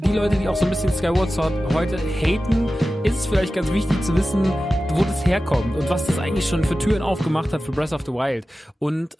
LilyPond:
<<
  \new Staff \with { instrumentName = "Soft synth lead" } { \time 4/4 \key f \minor \tempo 4 = 110 ees''4. c''4 c''4 bes'8~ | bes'2.~ bes'8 r8 | f''4. des''4. bes'4 | aes'2. r4 | }
  \new Staff \with { instrumentName = "Synth keys" } { \time 4/4 \key f \minor <ees' g' aes' c''>1 | <ees' g' bes' c''>2.~ <ees' g' bes' c''>8 <ees' f' aes' des''>8~ | <ees' f' aes' des''>2.~ <ees' f' aes' des''>8 r8 | <des' f' aes' c''>2~ <des' f' aes' c''>8 <des' f' aes' ces'' c''>4. | }
  \new Staff \with { instrumentName = "Clean electric guitar" } { \time 4/4 \key f \minor <f aes ees' g'>8. <aes ees' g'>8 <aes ees' g'>16 <f aes ees' g'>8 <f aes ees' g'>16 <aes ees' g'>16 <f aes ees' g'>8 <f aes ees' g'>8 <f aes ees' g'>16 <aes ees' g'>16 | <aes bes ees' g' c''>8. <ees' g' c''>8. <bes ees' g' c''>8 <aes bes ees' g' c''>16 <ees' g' c''>16 <bes ees' g' c''>8 <aes bes ees' g' c''>8 <aes des' f' c''>16 <aes des' f' c''>16 | <des f aes des' f' c''>8. <aes des' f' c''>8. <aes des' f' c''>8 <des f aes des' f' c''>16 <aes des' f' c''>16 <aes des' f' c''>8 <des f aes des' f' c''>8 <aes des' f' c''>16 <aes des' f' c''>16 | <bes, f aes des' aes' c''>8. <aes des' aes' c''>8. <aes des' aes' c''>8 <bes, f aes des' aes' c''>16 <aes des' aes' c''>16 <aes des' aes' c''>8 <bes, f aes des' aes' c''>8 <aes des' aes' c''>16 <aes des' aes' c''>16 | }
  \new Staff \with { instrumentName = "Fingered electric bass" } { \clef bass \time 4/4 \key f \minor f,,8 f,,8 g,,8 f,,8 g,,8 aes,,8 bes,,8 g,,8 | aes,,8 aes,,8 aes,8 aes,,8. r16 aes,,4 des,8~ | des,8 des,8 des,8 ees,8 des,8 ees,8 f,8 aes,,8 | bes,,8 bes,,8 bes,8 bes,8 bes,,16 bes,,16 r16 ees,16 des,16 r16 c,16 bes,,16 | }
  \new DrumStaff \with { instrumentName = "Drums" } \drummode { \time 4/4 <hh bd>8 <hh bd>8 <hh sn>8 <hh bd>8 <hh bd>8 hh8 <hh sn>8 hh8 | <hh bd>8 <hh bd>16 sn16 <hh sn>8 <hh bd>8 <hh bd>8 hh8 <hh sn>8 <hh bd>8 | hh8 <hh bd>8 <hh sn>8 <hh bd>8 <hh bd>8 hh8 <hh sn>8 hh8 | <hh bd>8 <hh bd>8 <hh sn>8 <hh bd>8 <hh bd>8 <hh bd>8 <hh sn>8 <hh bd>8 | }
>>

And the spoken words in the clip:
die Leute, die auch so ein bisschen Skyward Sword heute haten, ist es vielleicht ganz wichtig zu wissen, wo das herkommt und was das eigentlich schon für Türen aufgemacht hat für Breath of the Wild. Und